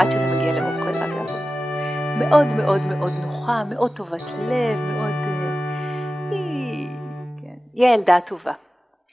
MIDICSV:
0, 0, Header, 1, 7, 480
1, 0, Start_track
1, 0, Tempo, 679502
1, 900, Time_signature, 4, 2, 24, 8
1, 1392, Tempo, 728155
1, 2352, Tempo, 771208
1, 5851, End_track
2, 0, Start_track
2, 0, Title_t, "Oboe"
2, 0, Program_c, 0, 68
2, 0, Note_on_c, 0, 76, 99
2, 427, Note_on_c, 0, 78, 108
2, 437, Note_off_c, 0, 76, 0
2, 542, Note_off_c, 0, 78, 0
2, 550, Note_on_c, 0, 74, 87
2, 657, Note_off_c, 0, 74, 0
2, 662, Note_on_c, 0, 76, 94
2, 784, Note_on_c, 0, 72, 81
2, 794, Note_off_c, 0, 76, 0
2, 899, Note_off_c, 0, 72, 0
2, 903, Note_on_c, 0, 74, 98
2, 2327, Note_off_c, 0, 74, 0
2, 2825, Note_on_c, 0, 74, 93
2, 4704, Note_off_c, 0, 74, 0
2, 5851, End_track
3, 0, Start_track
3, 0, Title_t, "Recorder"
3, 0, Program_c, 1, 74
3, 0, Note_on_c, 1, 76, 95
3, 423, Note_on_c, 1, 78, 84
3, 433, Note_off_c, 1, 76, 0
3, 535, Note_off_c, 1, 78, 0
3, 539, Note_on_c, 1, 74, 72
3, 656, Note_off_c, 1, 74, 0
3, 668, Note_on_c, 1, 76, 72
3, 710, Note_off_c, 1, 76, 0
3, 786, Note_on_c, 1, 72, 70
3, 828, Note_off_c, 1, 72, 0
3, 899, Note_on_c, 1, 74, 83
3, 2325, Note_off_c, 1, 74, 0
3, 2830, Note_on_c, 1, 66, 75
3, 4709, Note_off_c, 1, 66, 0
3, 5851, End_track
4, 0, Start_track
4, 0, Title_t, "Bassoon"
4, 0, Program_c, 2, 70
4, 0, Note_on_c, 2, 67, 73
4, 899, Note_off_c, 2, 67, 0
4, 904, Note_on_c, 2, 66, 69
4, 2566, Note_off_c, 2, 66, 0
4, 2831, Note_on_c, 2, 66, 68
4, 4711, Note_off_c, 2, 66, 0
4, 5851, End_track
5, 0, Start_track
5, 0, Title_t, "Lute"
5, 0, Program_c, 3, 24
5, 0, Note_on_c, 3, 48, 63
5, 0, Note_on_c, 3, 60, 53
5, 0, Note_on_c, 3, 64, 54
5, 0, Note_on_c, 3, 67, 57
5, 393, Note_off_c, 3, 48, 0
5, 421, Note_on_c, 3, 52, 60
5, 859, Note_off_c, 3, 60, 0
5, 864, Note_off_c, 3, 64, 0
5, 867, Note_off_c, 3, 67, 0
5, 872, Note_off_c, 3, 52, 0
5, 873, Note_on_c, 3, 57, 48
5, 884, Note_on_c, 3, 66, 47
5, 902, Note_on_c, 3, 50, 55
5, 2652, Note_off_c, 3, 50, 0
5, 2792, Note_off_c, 3, 57, 0
5, 2798, Note_off_c, 3, 66, 0
5, 2831, Note_on_c, 3, 50, 55
5, 2874, Note_on_c, 3, 57, 58
5, 2919, Note_on_c, 3, 62, 58
5, 2961, Note_on_c, 3, 66, 57
5, 3005, Note_on_c, 3, 74, 56
5, 4711, Note_off_c, 3, 50, 0
5, 4754, Note_off_c, 3, 57, 0
5, 4799, Note_off_c, 3, 62, 0
5, 4841, Note_off_c, 3, 66, 0
5, 4885, Note_off_c, 3, 74, 0
5, 5851, End_track
6, 0, Start_track
6, 0, Title_t, "Cello"
6, 0, Program_c, 4, 42
6, 0, Note_on_c, 4, 48, 80
6, 425, Note_on_c, 4, 52, 70
6, 436, Note_off_c, 4, 48, 0
6, 901, Note_on_c, 4, 50, 74
6, 911, Note_off_c, 4, 52, 0
6, 2676, Note_off_c, 4, 50, 0
6, 2828, Note_on_c, 4, 50, 74
6, 4707, Note_off_c, 4, 50, 0
6, 5851, End_track
7, 0, Start_track
7, 0, Title_t, "Drums"
7, 193, Note_on_c, 9, 54, 52
7, 264, Note_off_c, 9, 54, 0
7, 661, Note_on_c, 9, 54, 53
7, 731, Note_off_c, 9, 54, 0
7, 902, Note_on_c, 9, 54, 81
7, 972, Note_off_c, 9, 54, 0
7, 1868, Note_on_c, 9, 54, 50
7, 1934, Note_off_c, 9, 54, 0
7, 2113, Note_on_c, 9, 54, 54
7, 2179, Note_off_c, 9, 54, 0
7, 2588, Note_on_c, 9, 54, 48
7, 2650, Note_off_c, 9, 54, 0
7, 2826, Note_on_c, 9, 54, 86
7, 2889, Note_off_c, 9, 54, 0
7, 5851, End_track
0, 0, End_of_file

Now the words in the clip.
עד שזה מגיע לאוכל אגב, מאוד מאוד מאוד נוחה, מאוד טובת לב, מאוד... אה, היא, כן, היא הילדה הטובה.